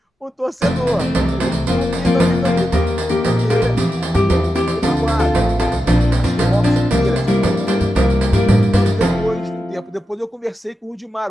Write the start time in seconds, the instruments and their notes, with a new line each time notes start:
0.62 upright bass F1, nylon-string guitar F2 E3 A3 C4, pandeiro
0.76 pandeiro
0.87 pandeiro
0.99 nylon-string guitar E3 A3 C4, pandeiro
1.15 upright bass C2, nylon-string guitar C3, pandeiro
1.29 pandeiro
1.40 nylon-string guitar E3 A3 C4, pandeiro
1.52 upright bass C2, pandeiro
1.67 upright bass F1, nylon-string guitar F2 F3 A#3 C4, pandeiro
1.81 pandeiro
1.93 pandeiro
2.05 upright bass F2, nylon-string guitar F3 A#3 C4, pandeiro
2.19 upright bass F1, nylon-string guitar F2, pandeiro
2.34 pandeiro
2.44 nylon-string guitar F3 A#3 C4, pandeiro
2.57 pandeiro
2.72 upright bass D#2, nylon-string guitar D#3 A#3 D#4 G4, pandeiro
2.87 pandeiro
2.98 pandeiro
3.09 nylon-string guitar A#3 D#4 G4, pandeiro
3.24 upright bass A#1, nylon-string guitar A#2, pandeiro
3.39 pandeiro
3.50 nylon-string guitar A#3 D#4 G4, pandeiro
3.62 upright bass A#1, pandeiro
3.77 upright bass E2, nylon-string guitar E3 C4 E4 G4, pandeiro
3.92 pandeiro
4.03 pandeiro
4.14 upright bass G2, nylon-string guitar C4 E4 G4, pandeiro
4.30 upright bass E2, nylon-string guitar E3, pandeiro
4.44 pandeiro
4.55 nylon-string guitar C4 E4 G4, pandeiro
4.68 pandeiro
4.82 upright bass D2, nylon-string guitar D3 C4 F4 A4, pandeiro
4.97 pandeiro
5.08 pandeiro
5.19 nylon-string guitar C4 F4 A4, pandeiro
5.34 upright bass A1, nylon-string guitar A2, pandeiro
5.49 pandeiro
5.59 nylon-string guitar C4 F4 A4, pandeiro
5.72 upright bass C2, pandeiro
5.86 upright bass A#1, nylon-string guitar A#2 F3 C4 D4, pandeiro
6.01 pandeiro
6.12 pandeiro
6.23 upright bass F2, nylon-string guitar F3 C4 D4, pandeiro
6.38 upright bass A#1, nylon-string guitar F3, pandeiro
6.53 pandeiro
6.63 nylon-string guitar F3 C4 D4, pandeiro
6.76 pandeiro
6.90 upright bass C2, nylon-string guitar C3 G3 A#3 E4, pandeiro
7.05 pandeiro
7.16 pandeiro
7.27 nylon-string guitar G3 A#3 E4, pandeiro
7.42 nylon-string guitar G2, upright bass G2, pandeiro
7.57 pandeiro
7.67 nylon-string guitar G3 A#3 E4, pandeiro
7.81 upright bass G2, pandeiro
7.95 upright bass C2, nylon-string guitar C3 G3 A#3 E4, pandeiro
8.10 pandeiro
8.21 pandeiro
8.32 upright bass G2, nylon-string guitar G3 A#3 E4, pandeiro
8.48 nylon-string guitar G2, upright bass A2, pandeiro
8.62 pandeiro
8.73 upright bass G2, nylon-string guitar G3 A#3 E4, pandeiro
8.86 pandeiro
9.01 upright bass F1, nylon-string guitar F3 C4 E4 A4, pandeiro